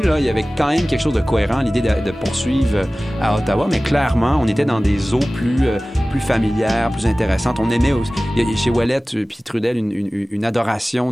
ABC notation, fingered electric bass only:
X:1
M:4/4
L:1/8
Q:"Swing 16ths" 1/4=81
K:Amix
V:1 name="Fingered electric bass" clef=bass
E,,,2 G,,, G,,,2 E,,, E,,, A,,, | A,,,2 C,, E,, A,, A,,,2 z | G,,,2 _B,,, B,,,2 G,,, G,,, F,,, |]